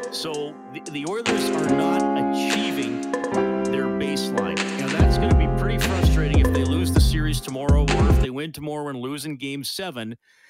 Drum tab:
HH |x-----x---------x---x-----x-xxxx|x-----x---------x-----x---x-x-x-|x-----x---------x---x-----x-x-x-|x-----x---------x-----x---x-x-x-|
CP |------------------------x-------|----------------x---------------|------------------------x-----x-|----------------x---------------|
SD |--------------------------------|----------------------------r-r-|--------------------r-----------|----------------------------r-r-|
BD |--------------------------------|--------------------------------|--------------------------------|o-----o-------------o-----o-----|

HH |x-----x---------x---x-----x-xxx-|
CP |------------------------x-------|
SD |--------------------------------|
BD |------o-------------o-----o-o---|